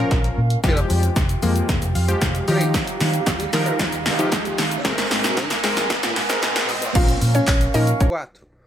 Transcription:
Already playing: synth keys F3 C#4, flute section C#4 A#4 F5, impact, riser
0.00 synth keys A#4
0.11 fingered electric bass A#1, kick, snare, closed hi-hat
0.24 closed hi-hat
0.37 fingered electric bass A#2
0.50 closed hi-hat
0.63 fingered electric bass F1, synth keys F3 G#3 G4, flute section F4 G4 G5, kick, snare, closed hi-hat, shaker
0.77 closed hi-hat, shaker
0.90 fingered electric bass F2, open hi-hat, shaker
1.03 closed hi-hat, shaker
1.16 fingered electric bass F1, kick, snare, closed hi-hat, shaker
1.29 closed hi-hat, shaker
1.42 fingered electric bass F2, synth keys F3 G#3 A#3, open hi-hat, shaker
1.56 closed hi-hat, shaker
1.69 fingered electric bass F1, kick, snare, closed hi-hat, shaker
1.82 fingered electric bass F1, closed hi-hat, shaker
1.95 fingered electric bass F2, synth keys F5, open hi-hat, shaker
2.08 synth keys F3 G#3 G4, closed hi-hat, shaker
2.21 fingered electric bass F1, synth keys F5, kick, snare, closed hi-hat, shaker
2.35 closed hi-hat, shaker
2.48 fingered electric bass D#3, synth keys F3 D#4 G4 A#5, flute section D#4 G4 F5, open hi-hat, shaker
2.61 closed hi-hat, shaker
2.74 kick, snare, closed hi-hat, shaker
2.87 closed hi-hat, shaker
3.00 fingered electric bass D#3, snare, open hi-hat, shaker
3.13 closed hi-hat, shaker
3.27 fingered electric bass D#2, kick, snare, clap, closed hi-hat, shaker
3.40 closed hi-hat, shaker
3.53 fingered electric bass D#3, synth keys F3 D#4 A#4, snare, open hi-hat, shaker
3.66 closed hi-hat, shaker
3.79 fingered electric bass D#2, kick, snare, closed hi-hat, shaker
3.92 fingered electric bass D#2, closed hi-hat, shaker
4.06 fingered electric bass D#3, snare, open hi-hat, shaker
4.19 synth keys F3 D#4 G4, closed hi-hat, shaker
4.32 fingered electric bass D#2, kick, snare, clap, closed hi-hat, shaker
4.45 closed hi-hat, shaker
4.58 fingered electric bass D#3, snare, open hi-hat, shaker
4.71 closed hi-hat, shaker
4.85 fingered electric bass G#1, synth keys G#3 C4 A#4, flute section C4 A#4 G#5, kick, snare, closed hi-hat, shaker
4.98 snare, closed hi-hat, shaker
5.11 fingered electric bass G#2, snare, open hi-hat, shaker
5.24 snare, closed hi-hat, shaker
5.37 fingered electric bass G#1, kick, snare, clap, closed hi-hat, shaker
5.50 snare, closed hi-hat, shaker
5.63 fingered electric bass G#2, synth keys G#3 C4 A#4, snare, open hi-hat, shaker
5.77 snare, closed hi-hat, shaker
5.90 fingered electric bass G#1, kick, snare, closed hi-hat, shaker
6.03 fingered electric bass G#1, snare, closed hi-hat, shaker
6.16 fingered electric bass G#2, snare, open hi-hat, shaker
6.29 synth keys G#3 C4 A#4, snare, closed hi-hat, shaker
6.42 fingered electric bass G#1, synth keys A#5, snare, clap, closed hi-hat, shaker
6.56 snare, closed hi-hat, shaker
6.69 fingered electric bass G#2, synth keys D#5, open hi-hat, shaker
6.82 closed hi-hat, shaker
6.95 fingered electric bass A#1, synth keys F3 A#3 C#4 A#4, flute section C#4 A#4 F5, synth pluck F4 F5, kick, closed hi-hat, crash, shaker
7.08 closed hi-hat, shaker
7.21 fingered electric bass A#2, open hi-hat, shaker
7.35 synth pluck C#4 C#5, closed hi-hat, shaker
7.48 fingered electric bass A#1, synth pluck C#4 C#5, kick, clap, closed hi-hat, shaker
7.61 closed hi-hat, shaker
7.74 fingered electric bass A#2, synth keys F3 A#3 C#4 A#4, synth pluck D#4 D#5, open hi-hat, shaker
7.87 closed hi-hat, shaker
8.00 fingered electric bass A#1, synth keys F3 A#3 C#4 A#4, synth pluck C#4 C#5, kick, closed hi-hat, shaker

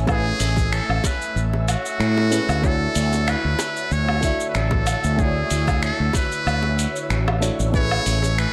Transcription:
Already playing: fretless electric bass A1, grand piano A3 C#4 E4 E5 G#5, analog synth pad A3 C#5 G#5, synth texture E5 E6
0.06 grand piano A3 C#4 E4 B4 G#5, muted trumpet G#4, kick, high bongo, cabasa, low woodblock
0.40 fretless electric bass A1, closed hi-hat, cabasa
0.56 kick, high bongo, cabasa
0.73 muted trumpet A4, finger snap, cabasa
0.89 fretless electric bass A1, low woodblock
1.04 muted trumpet B4, kick, closed hi-hat, high bongo, cabasa
1.22 cabasa
1.36 fretless electric bass A1, cabasa
1.53 high bongo
1.68 muted trumpet F#4, closed hi-hat, cabasa, low woodblock
1.86 cabasa
1.99 fretless electric bass A2, finger snap, cabasa
2.17 high bongo
2.31 grand piano A3 C#4 E4 G#4 B4, closed hi-hat, cabasa
2.49 fretless electric bass D2, cabasa, low woodblock
2.62 analog synth pad D3 E4 F#4, grand piano A3 D4 E4 F#4 C#5, kick, high bongo, cabasa
2.66 muted trumpet A4
2.95 fretless electric bass D2, closed hi-hat, cabasa
3.13 high bongo, cabasa
3.28 muted trumpet B4, finger snap, cabasa, low woodblock
3.44 fretless electric bass D2
3.59 closed hi-hat, high bongo, cabasa
3.76 cabasa
3.91 fretless electric bass D2, muted trumpet C#5, cabasa
4.08 high bongo, low woodblock
4.21 grand piano A3 D4 E4 F#4 E5, kick, closed hi-hat, cabasa
4.40 cabasa
4.49 muted trumpet B4
4.55 fretless electric bass A1, muted trumpet A4, finger snap, cabasa
4.71 kick, high bongo
4.87 closed hi-hat, cabasa, low woodblock
5.04 fretless electric bass D2, cabasa
5.17 grand piano A3 D4 E4 F#4 C#5, muted trumpet G#4, kick, high bongo, cabasa
5.51 fretless electric bass D2, closed hi-hat, cabasa
5.67 kick, high bongo, cabasa, low woodblock
5.83 muted trumpet A4, finger snap, cabasa
6.00 fretless electric bass D2
6.13 muted trumpet B4, kick, closed hi-hat, high bongo, cabasa
6.32 cabasa
6.46 fretless electric bass D2, cabasa, low woodblock
6.63 high bongo
6.79 closed hi-hat, cabasa
6.96 cabasa
7.10 fretless electric bass A1, finger snap, cabasa
7.28 high bongo, low woodblock
7.40 grand piano A3 D4 E4 F#4 C#5, closed hi-hat, cabasa
7.59 fretless electric bass A1, cabasa
7.72 grand piano A3 C#4 E4 G#4 B4, analog synth pad A3 G#5, muted trumpet C#5, kick, high bongo, cabasa
7.91 low woodblock
8.06 fretless electric bass A1, closed hi-hat, cabasa
8.23 high bongo, cabasa
8.38 muted trumpet B4, finger snap, cabasa

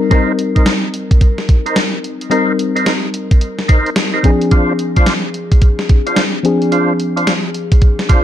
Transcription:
Already playing: fm electric piano G3 C4 D#4 A#4
0.10 fm electric piano G3 C4 D#4 A#4, tonewheel organ D#4 A#4 C5, kick, closed hi-hat
0.39 closed hi-hat
0.55 tonewheel organ D#4 A#4 C5, kick, closed hi-hat
0.66 snare, closed hi-hat
0.94 closed hi-hat
1.11 kick, closed hi-hat
1.21 kick, closed hi-hat
1.38 snare
1.49 kick, closed hi-hat
1.66 tonewheel organ D#4 A#4 C5, closed hi-hat
1.76 snare, closed hi-hat
2.04 closed hi-hat
2.21 closed hi-hat
2.30 fm electric piano G3 C4 D#4 A#4, tonewheel organ D#4 A#4 C5, closed hi-hat
2.59 closed hi-hat
2.76 tonewheel organ D#4 A#4 C5, closed hi-hat
2.86 snare, closed hi-hat
3.14 closed hi-hat
3.31 kick, closed hi-hat
3.41 closed hi-hat
3.59 snare
3.68 tonewheel organ D#4 A#4 C5, kick, closed hi-hat
3.86 closed hi-hat
3.96 snare, closed hi-hat
4.13 tonewheel organ D#4 A#4 C5
4.23 fm electric piano F3 C4 D4 G#4, kick, closed hi-hat
4.41 closed hi-hat
4.51 tonewheel organ D4 F4 C5, kick, closed hi-hat
4.79 closed hi-hat
4.96 tonewheel organ D4 F4 C5, kick, closed hi-hat
5.06 snare, closed hi-hat
5.34 closed hi-hat
5.52 kick, closed hi-hat
5.62 kick, closed hi-hat
5.79 snare
5.89 kick, closed hi-hat
6.06 tonewheel organ D4 F4 C5, closed hi-hat
6.16 snare, closed hi-hat
6.43 fm electric piano F3 C4 D4 G#4, closed hi-hat
6.62 closed hi-hat
6.72 tonewheel organ D4 F4 C5, closed hi-hat
7.00 closed hi-hat
7.16 tonewheel organ D4 F4 C5, closed hi-hat
7.27 snare, closed hi-hat
7.54 closed hi-hat
7.72 kick, closed hi-hat
7.82 kick, closed hi-hat
7.99 snare
8.09 tonewheel organ D4 F4 C5, kick, closed hi-hat

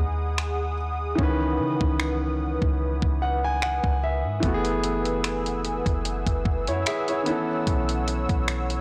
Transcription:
Already playing: 808-style bass D#2, grand piano G#3 D#4 E4 B4, analog synth pad G#4 F#5 D#6
0.38 finger snap
1.15 808-style bass C#2, grand piano E3 C#4, analog synth pad B4, kick
1.20 grand piano D#3 B4
1.59 808-style bass C#3
1.81 808-style bass C#2, kick
2.00 finger snap
2.62 808-style bass C#2, kick
3.02 808-style bass C#2, kick
3.22 grand piano F#5
3.44 grand piano G#5
3.62 grand piano F#5, finger snap
3.84 808-style bass C#2, kick
4.04 grand piano E5
4.24 808-style bass G#2
4.40 808-style bass F#1, grand piano E3 A3, analog synth pad B4 F#5 G#5 E6, kick, closed hi-hat
4.45 grand piano B3 F#4
4.54 grand piano G#4
4.65 closed hi-hat
4.84 closed hi-hat
5.05 closed hi-hat
5.24 finger snap, closed hi-hat
5.46 closed hi-hat
5.65 closed hi-hat
5.86 808-style bass F#1, kick, closed hi-hat
6.05 closed hi-hat
6.27 808-style bass F#1, kick, closed hi-hat
6.45 kick
6.67 808-style bass F#2, grand piano E4 C#5, closed hi-hat
6.86 grand piano G#4 E5, finger snap, closed hi-hat
7.08 grand piano E4 C#5, closed hi-hat
7.23 grand piano D#3 B3, analog synth pad C#5, closed hi-hat
7.28 grand piano E3 C#4 A4
7.67 808-style bass B1, kick, closed hi-hat
7.89 closed hi-hat
8.08 closed hi-hat
8.29 808-style bass B1, kick, closed hi-hat
8.48 finger snap, closed hi-hat
8.70 closed hi-hat

